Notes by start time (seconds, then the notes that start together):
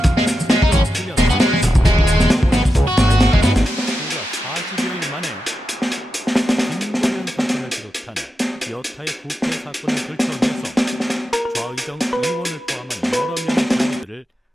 Already playing: F5
0.04 kick, closed hi-hat, high conga, shaker
0.17 G#3, snare
0.27 snare, closed hi-hat, shaker
0.40 high conga, shaker
0.50 G#3, snare, closed hi-hat, shaker
0.62 D#4, kick
0.72 G#1 C#4, kick, closed hi-hat, high conga, shaker
0.85 shaker
0.95 closed hi-hat, shaker
1.17 D#1 G#3, snare, closed hi-hat, high conga, shaker
1.30 G#2 B3, shaker
1.40 G#3, snare, closed hi-hat, shaker
1.53 G#3, high conga
1.62 D#1, closed hi-hat, low conga, shaker
1.75 kick, shaker
1.85 G#3, kick, closed hi-hat, high conga, shaker
1.99 kick
2.07 closed hi-hat, shaker
2.20 snare, high conga, shaker
2.30 snare, closed hi-hat, shaker
2.43 kick
2.52 G#1 B3, snare, closed hi-hat, high conga, shaker
2.65 kick, shaker
2.75 C#2, kick, closed hi-hat, shaker
2.88 F#4
2.97 G#1, snare, closed hi-hat, high conga, shaker
3.10 closed hi-hat, shaker
3.20 snare, closed hi-hat, shaker
3.33 F#1 G#3, kick, high conga, low conga
3.43 G#2 B3, snare, closed hi-hat, low conga, shaker
3.55 G#1, snare, closed hi-hat, shaker
3.65 closed hi-hat, downlifter
3.78 snare
3.87 snare, closed hi-hat
4.10 closed hi-hat
4.33 closed hi-hat
4.56 closed hi-hat
4.78 snare, closed hi-hat
5.02 closed hi-hat
5.23 closed hi-hat
5.46 closed hi-hat
5.69 closed hi-hat
5.82 snare
5.92 closed hi-hat
6.14 closed hi-hat
6.27 snare
6.36 snare, closed hi-hat
6.49 snare, closed hi-hat
6.58 snare, closed hi-hat
6.72 closed hi-hat
6.81 closed hi-hat
6.94 snare
7.03 snare, closed hi-hat
7.27 closed hi-hat
7.39 snare
7.49 snare, closed hi-hat
7.71 closed hi-hat
7.94 closed hi-hat
8.16 closed hi-hat
8.39 snare, closed hi-hat
8.61 closed hi-hat
8.84 closed hi-hat
9.07 closed hi-hat
9.30 closed hi-hat
9.42 snare
9.52 closed hi-hat
9.74 closed hi-hat
9.88 snare
9.97 closed hi-hat
10.19 snare, closed hi-hat
10.32 closed hi-hat
10.42 snare, closed hi-hat
10.65 closed hi-hat
10.77 snare, closed hi-hat
10.87 closed hi-hat
11.00 snare
11.10 snare, closed hi-hat
11.33 A#4, closed hi-hat
11.45 A#4
11.55 closed hi-hat
11.78 closed hi-hat
12.01 snare, closed hi-hat
12.13 B4
12.23 B4, closed hi-hat
12.45 closed hi-hat
12.68 closed hi-hat
12.90 closed hi-hat
13.03 snare
13.13 B4, closed hi-hat
13.37 closed hi-hat
13.48 snare
13.57 snare, closed hi-hat
13.70 snare, closed hi-hat
13.80 snare, closed hi-hat
13.92 closed hi-hat